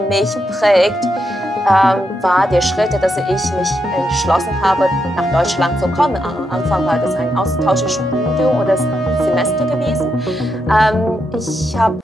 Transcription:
0.09 0.17 G#2 medium
0.09 0.59 D#5 medium
0.22 0.31 B2 medium
0.36 0.44 B3 medium
0.49 0.58 G#3 medium
0.63 0.68 D#4 medium
0.63 1.18 F5 loud
0.76 0.89 G#3 medium
0.90 0.98 G#2 medium
1.03 1.11 B2 loud
1.16 1.25 B3 medium
1.16 1.97 G#5 loud
1.30 1.38 G#3 medium
1.43 1.48 D#4 medium
1.57 1.69 G#3 medium
1.70 1.78 G#2 medium
1.83 1.92 B2 medium
1.97 2.05 B3 medium
2.10 2.18 G#3 medium
2.24 2.29 G#3 medium
2.24 3.32 F#5 loud
2.37 2.50 C#3 medium
2.50 2.59 C#2 medium
2.64 2.72 F2 medium
2.77 2.85 F3 medium
2.90 2.99 C#2 medium
3.04 3.09 G#3 medium
3.17 3.30 C#3 medium
3.30 3.39 C#2 medium
3.30 3.86 G#5 loud
3.44 3.52 F2 loud
3.57 3.66 F3 medium
3.71 3.79 C#2 medium
3.84 3.89 G#3 medium
3.84 4.39 A#5 loud
3.97 4.10 C#3 medium
4.11 4.19 C#2 medium
4.24 4.33 F2 loud
4.38 4.46 F3 medium
4.38 4.66 G#5 loud
4.51 4.59 C#2 medium
4.64 4.70 G#3 medium
4.64 5.17 A#5 loud
4.78 4.91 C#3 medium
4.91 5.00 C#2 medium
5.05 5.13 F2 loud
5.18 5.26 F3 medium
5.18 6.21 F5 medium
5.32 5.40 C#2 medium
5.45 5.50 G#3 medium
5.58 5.71 C#3 medium
5.71 5.80 C#2 medium
5.85 5.93 F2 loud
5.98 6.07 F3 medium
6.12 6.20 C#2 medium
6.25 6.30 G#3 medium
6.38 6.51 C#3 medium
6.52 6.60 B2 medium
6.52 7.28 D#5 loud
6.65 6.74 D#2 loud
6.79 6.87 D#3 medium
6.92 7.00 B2 medium
7.05 7.10 F#3 medium
7.19 7.31 B2 medium
7.32 7.41 B2 medium
7.46 7.54 D#2 loud
7.59 7.67 D#3 medium
7.59 8.09 C#5 loud
7.72 7.81 B2 medium
7.86 7.91 F#3 medium
7.99 8.11 B2 medium
8.12 8.21 B2 medium
8.12 8.62 D#5 loud
8.26 8.34 D#2 loud
8.39 8.48 D#3 medium
8.53 8.61 B2 medium
8.66 8.71 F#3 medium
8.66 10.23 D#5 loud
8.79 8.92 B2 medium
8.93 9.01 B2 medium
9.06 9.15 D#2 loud
9.20 9.28 D#3 medium
9.33 9.42 B2 medium
9.46 9.52 F#3 medium
9.60 9.72 B2 medium
9.73 9.82 B2 medium
9.87 9.95 D#2 loud
10.00 10.09 D#3 medium
10.13 10.22 B2 medium
10.27 10.32 F#3 medium
10.40 10.52 B2 medium
10.54 10.62 B2 medium
10.67 10.75 D#2 loud
10.80 10.89 D#2 medium
10.94 11.02 F#2 loud
11.07 11.16 F#3 medium
11.20 11.29 D#2 medium
11.34 11.39 A#3 medium
11.47 11.60 D#3 medium
11.61 11.69 D#2 medium
11.74 11.83 F#2 loud
11.87 11.96 F#3 medium

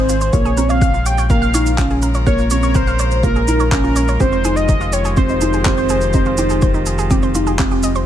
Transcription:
0.00 0.31 G#1 medium
0.00 0.33 D#3 medium
0.00 0.33 G#3 medium
0.00 0.11 C4 medium
0.00 0.34 F4 medium
0.00 1.59 G#4 medium
0.00 0.34 C5 medium
0.09 0.12 F4 medium
0.09 shaker medium
0.21 0.26 C5 medium
0.21 shaker soft
0.32 4.18 A#1 medium
0.32 4.21 C#3 medium
0.32 0.46 A#3 medium
0.32 0.36 F4 medium
0.32 0.71 C#5 loud
0.32 kick loud
0.32 shaker soft
0.43 8.06 G#3 medium
0.43 0.53 G#4 loud
0.43 shaker soft
0.57 0.84 C4 medium
0.57 0.63 A#4 medium
0.57 shaker medium
0.69 0.73 C#5 medium
0.69 1.07 F5 loud
0.69 shaker soft
0.81 0.89 F5 loud
0.81 kick loud
0.81 shaker soft
0.86 8.06 F4 medium
0.94 0.99 F4 medium
0.94 shaker soft
1.06 1.11 C#5 medium
1.06 1.29 G5 loud
1.06 shaker medium
1.18 1.23 C#5 medium
1.18 shaker soft
1.28 1.43 A#3 medium
1.28 4.95 A#4 medium
1.28 1.38 A#4 loud
1.28 1.99 F5 loud
1.28 kick loud
1.28 shaker soft
1.42 1.45 F5 loud
1.42 shaker soft
1.54 1.67 D#4 medium
1.54 1.59 C#5 loud
1.54 shaker medium
1.66 shaker soft
1.78 2.05 C#4 medium
1.78 1.81 F4 medium
1.78 kick loud
1.78 clap medium
1.78 shaker soft
1.90 1.98 G#4 loud
1.90 shaker soft
2.02 2.08 A#4 medium
2.02 shaker medium
2.14 2.18 C#5 medium
2.14 shaker soft
2.26 2.40 A#3 loud
2.26 2.49 C#5 loud
2.26 2.34 F5 loud
2.26 kick loud
2.26 shaker soft
2.38 2.44 F4 medium
2.38 shaker soft
2.51 2.77 C4 medium
2.51 2.77 C#5 medium
2.51 2.56 C#5 medium
2.51 shaker medium
2.63 2.68 C#5 medium
2.63 shaker soft
2.75 2.83 A#4 loud
2.75 3.23 C5 loud
2.75 kick loud
2.75 shaker soft
2.87 2.90 F5 loud
2.87 shaker soft
2.99 3.05 C#5 loud
2.99 shaker medium
3.11 shaker soft
3.23 3.37 A#3 medium
3.23 3.27 F4 medium
3.23 3.68 A#4 medium
3.23 kick loud
3.23 shaker soft
3.36 3.43 G#4 loud
3.36 shaker soft
3.48 3.61 D#4 medium
3.48 3.53 A#4 medium
3.48 shaker medium
3.60 3.63 C#5 medium
3.60 shaker soft
3.71 3.98 C#4 loud
3.71 4.22 A#4 loud
3.71 3.80 F5 loud
3.71 kick loud
3.71 clap medium
3.71 shaker soft
3.84 3.89 F4 medium
3.84 shaker soft
3.96 4.01 C#5 medium
3.96 shaker medium
4.08 4.14 C#5 medium
4.08 shaker soft
4.20 8.05 F1 medium
4.20 8.06 D#3 loud
4.20 4.34 C4 loud
4.20 4.28 G4 loud
4.20 4.57 C5 loud
4.20 kick loud
4.20 shaker soft
4.32 4.36 C5 medium
4.32 shaker soft
4.44 4.71 D#4 medium
4.44 4.50 G#4 loud
4.44 shaker medium
4.56 8.06 G4 medium
4.56 4.94 D#5 loud
4.56 shaker soft
4.69 4.72 D#4 medium
4.69 kick loud
4.69 shaker soft
4.81 4.88 F4 loud
4.81 shaker soft
4.93 4.98 G4 medium
4.93 5.16 C#5 loud
4.93 shaker medium
5.05 5.08 G#4 medium
5.05 shaker soft
5.17 5.30 C4 medium
5.17 7.55 C5 loud
5.17 5.25 C5 loud
5.17 kick loud
5.17 shaker soft
5.29 5.35 D#4 medium
5.29 shaker soft
5.41 5.55 D#4 medium
5.41 5.47 G#4 medium
5.41 shaker medium
5.53 5.59 G#4 medium
5.53 shaker soft
5.65 5.92 C4 medium
5.65 5.73 G4 loud
5.65 kick loud
5.65 clap medium
5.65 shaker soft
5.77 5.81 C5 loud
5.77 shaker soft
5.89 5.95 G#4 loud
5.89 shaker medium
6.01 shaker soft
6.13 6.27 C4 loud
6.13 6.17 D#4 medium
6.13 kick loud
6.13 shaker soft
6.26 6.34 F4 loud
6.26 shaker soft
6.37 6.65 D#4 medium
6.37 6.43 G4 medium
6.37 shaker medium
6.50 6.53 G#4 medium
6.50 shaker soft
6.62 6.70 C5 loud
6.62 kick loud
6.62 shaker soft
6.74 6.79 D#4 medium
6.74 shaker soft
6.86 6.92 G#4 medium
6.86 shaker medium
6.98 7.04 G#4 medium
6.98 shaker soft
7.11 7.24 C4 medium
7.11 7.18 G4 loud
7.11 kick loud
7.11 shaker soft
7.23 7.26 C5 loud
7.23 shaker soft
7.35 7.48 D#4 medium
7.35 7.40 F4 medium
7.35 shaker medium
7.47 7.52 G#4 medium
7.47 shaker soft
7.59 7.85 C4 medium
7.59 7.64 G4 medium
7.59 kick loud
7.59 clap medium
7.59 shaker soft
7.71 7.74 G4 medium
7.71 shaker soft
7.83 7.91 D#5 loud
7.83 shaker medium
7.95 7.99 C5 medium
7.95 shaker soft

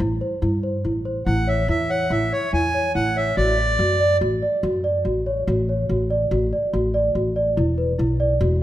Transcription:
0.00 0.20 A1 medium
0.00 0.14 E4 medium
0.21 0.35 C5 medium
0.42 0.82 G2 medium
0.42 0.56 E4 medium
0.63 0.77 C5 medium
0.84 1.24 A1 medium
0.84 0.98 E4 medium
1.05 1.19 C5 medium
1.26 1.66 A1 medium
1.26 1.40 E4 medium
1.26 1.48 F#5 medium
1.47 1.61 C#5 medium
1.47 1.67 E5 medium
1.68 2.08 E2 medium
1.68 1.83 E4 medium
1.68 1.91 E5 medium
1.90 2.04 C#5 medium
1.90 2.12 F#5 medium
2.10 2.30 A1 medium
2.10 2.25 E4 medium
2.10 2.33 E5 medium
2.32 2.52 C#5 medium
2.32 2.46 C#5 medium
2.53 2.92 E2 medium
2.53 2.67 E4 medium
2.53 2.92 G#5 medium
2.74 2.88 C#5 medium
2.95 3.35 A1 medium
2.95 3.09 E4 medium
2.95 3.17 F#5 medium
3.16 3.30 C#5 medium
3.16 3.36 E5 medium
3.37 3.77 A1 medium
3.37 3.51 F#4 medium
3.37 4.17 D5 medium
3.58 3.72 D5 medium
3.79 4.19 F#2 medium
3.79 3.93 F#4 medium
4.00 4.14 D5 medium
4.21 4.41 A1 medium
4.21 4.35 F#4 medium
4.42 4.56 D5 medium
4.63 5.03 F#2 medium
4.63 4.77 F#4 medium
4.84 4.98 D5 medium
5.05 5.44 A1 medium
5.05 5.19 F#4 medium
5.26 5.40 C#5 medium
5.47 5.87 A1 medium
5.47 5.61 F#4 medium
5.69 5.83 C#5 medium
5.89 6.29 A1 medium
5.89 6.04 F#4 medium
6.10 6.24 D5 medium
6.31 6.51 A1 medium
6.31 6.45 F#4 medium
6.53 6.66 D5 medium
6.73 7.13 A1 medium
6.73 6.87 F#4 medium
6.94 7.08 D5 medium
7.15 7.54 A1 medium
7.15 7.29 F#4 medium
7.36 7.50 D5 medium
7.57 7.96 E1 medium
7.57 7.71 E4 medium
7.78 7.92 B4 medium
7.99 8.38 B1 medium
7.99 8.12 E4 medium
8.20 8.34 D5 medium
8.41 8.60 E1 medium
8.41 8.54 F#4 medium

